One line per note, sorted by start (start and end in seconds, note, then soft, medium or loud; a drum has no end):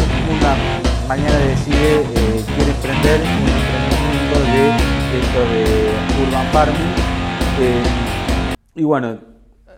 0.09 0.20 F1 loud
0.09 0.19 F2 medium
0.09 0.19 C3 loud
0.20 0.31 F1 medium
0.20 0.30 F2 medium
0.20 0.31 C3 medium
0.30 0.52 G#1 loud
0.30 0.52 G#2 loud
0.30 0.52 D#3 medium
0.30 0.53 G#3 loud
0.41 kick loud
0.41 snare loud
0.41 open hi-hat medium
0.52 0.74 F1 loud
0.52 0.74 F2 medium
0.52 0.74 C3 loud
0.52 0.75 F3 loud
0.84 kick loud
0.84 snare loud
0.84 open hi-hat medium
1.18 1.28 F1 medium
1.18 1.27 F2 medium
1.18 1.27 C3 medium
1.28 1.39 F1 medium
1.28 1.37 F2 medium
1.28 1.38 C3 medium
1.28 kick loud
1.28 snare loud
1.28 open hi-hat medium
1.38 1.60 F1 medium
1.38 1.57 F2 medium
1.38 1.57 C3 medium
1.70 1.93 C#2 loud
1.70 1.93 C#3 medium
1.70 1.93 G#3 loud
1.70 1.94 C#4 loud
1.70 kick loud
1.70 snare loud
1.70 open hi-hat medium
1.84 tambourine medium
1.94 muted distorted electric guitar stroke medium
2.04 muted distorted electric guitar stroke medium
2.04 muted fingered electric bass stroke soft
2.16 2.27 C#2 medium
2.16 2.26 C#3 medium
2.16 2.28 G#3 medium
2.16 kick loud
2.16 snare loud
2.16 open hi-hat medium
2.16 tambourine loud
2.27 muted distorted electric guitar stroke medium
2.27 muted fingered electric bass stroke soft
2.27 tambourine soft
2.37 tambourine medium
2.48 2.60 C#2 medium
2.48 2.58 C#3 medium
2.48 2.60 G#3 medium
2.59 muted distorted electric guitar stroke medium
2.59 muted fingered electric bass stroke soft
2.59 kick loud
2.59 snare loud
2.59 open hi-hat medium
2.59 tambourine soft
2.70 muted distorted electric guitar stroke medium
2.70 muted fingered electric bass stroke soft
2.82 tambourine medium
2.92 3.03 D#2 medium
2.92 3.03 D#3 loud
2.92 3.02 A#3 loud
3.02 3.14 G#2 loud
3.02 3.14 G#3 loud
3.02 3.14 D#4 loud
3.02 kick loud
3.02 snare loud
3.02 open hi-hat medium
3.02 tambourine loud
3.14 muted distorted electric guitar stroke medium
3.18 muted fingered electric bass stroke soft
3.24 3.37 F2 loud
3.24 3.35 F3 loud
3.24 3.36 C4 loud
3.24 tambourine medium
3.36 3.47 C#2 medium
3.36 3.45 C#3 medium
3.36 3.46 G#3 medium
3.36 tambourine soft
3.45 3.58 D#2 loud
3.45 3.56 D#3 loud
3.45 3.57 A#3 loud
3.45 kick loud
3.45 snare loud
3.45 open hi-hat medium
3.56 3.90 C#2 loud
3.56 3.88 C#3 medium
3.56 3.89 G#3 loud
3.56 3.89 C#4 loud
3.56 tambourine medium
3.80 tambourine soft
3.88 4.12 D#2 loud
3.88 4.10 D#3 loud
3.88 4.11 A#3 medium
3.88 4.12 D#4 medium
3.88 kick loud
3.88 snare loud
3.88 open hi-hat medium
3.88 tambourine loud
4.11 4.44 C#2 loud
4.11 4.44 C#3 medium
4.11 4.43 G#3 loud
4.11 4.44 C#4 loud
4.11 tambourine medium
4.25 tambourine soft
4.35 kick loud
4.35 snare loud
4.35 open hi-hat medium
4.35 tambourine soft
4.44 4.77 A#2 loud
4.44 4.77 A#3 medium
4.44 4.77 F4 medium
4.44 4.78 A#4 loud
4.44 tambourine soft
4.57 tambourine medium
4.68 tambourine soft
4.76 5.19 C#2 loud
4.76 5.21 C#3 medium
4.76 5.21 G#3 loud
4.76 5.21 C#4 loud
4.76 kick loud
4.76 snare loud
4.76 open hi-hat medium
4.76 tambourine medium
4.90 tambourine soft
5.00 tambourine medium
5.12 tambourine soft
5.19 5.51 F1 medium
5.19 5.63 F2 medium
5.19 5.45 C3 medium
5.19 5.42 F3 medium
5.19 kick loud
5.19 snare loud
5.19 open hi-hat medium
5.19 tambourine medium
5.42 5.64 C3 medium
5.42 5.67 F3 medium
5.63 5.80 F1 loud
5.63 6.07 F2 medium
5.63 5.87 C3 medium
5.63 5.85 F3 loud
5.63 kick loud
5.63 snare loud
5.63 open hi-hat medium
5.63 tambourine loud
5.85 6.02 F1 medium
5.85 6.08 C3 medium
5.85 6.10 F3 medium
5.85 tambourine medium
6.07 6.24 F1 medium
6.07 6.33 F2 medium
6.07 6.31 C3 medium
6.07 6.29 F3 medium
6.07 kick loud
6.07 snare loud
6.07 open hi-hat medium
6.30 6.46 F1 medium
6.30 6.50 F2 medium
6.30 6.51 C3 medium
6.30 6.54 F3 medium
6.30 tambourine medium
6.50 6.68 F1 medium
6.50 6.94 F2 medium
6.50 6.74 C3 medium
6.50 6.72 F3 medium
6.50 kick loud
6.50 snare loud
6.50 open hi-hat medium
6.50 tambourine medium
6.72 6.89 F1 medium
6.72 6.95 C3 medium
6.72 6.97 F3 medium
6.72 tambourine medium
6.94 7.26 F1 medium
6.94 7.38 F2 medium
6.94 7.18 C3 loud
6.94 7.15 F3 medium
6.94 kick loud
6.94 snare loud
6.94 open hi-hat medium
6.94 tambourine medium
7.15 7.39 C3 medium
7.15 7.41 F3 medium
7.38 7.55 F1 loud
7.38 7.82 F2 medium
7.38 7.62 C3 loud
7.38 7.60 F3 loud
7.38 kick loud
7.38 snare loud
7.38 open hi-hat medium
7.38 tambourine loud
7.60 7.77 F1 medium
7.60 7.84 C3 medium
7.60 7.86 F3 medium
7.60 tambourine medium
7.83 7.99 F1 medium
7.83 8.08 F2 medium
7.83 8.05 C3 medium
7.83 8.04 F3 medium
7.83 kick loud
7.83 snare loud
7.83 open hi-hat medium
8.05 8.21 F1 medium
8.05 8.27 F2 medium
8.05 8.28 C3 medium
8.05 8.30 F3 loud
8.05 tambourine medium
8.27 8.43 F1 medium
8.27 8.55 F2 medium
8.27 8.51 C3 medium
8.27 8.48 F3 medium
8.27 kick loud
8.27 snare loud
8.27 open hi-hat medium
8.27 tambourine loud
8.48 8.55 F1 medium
8.48 8.55 F3 medium
8.48 tambourine medium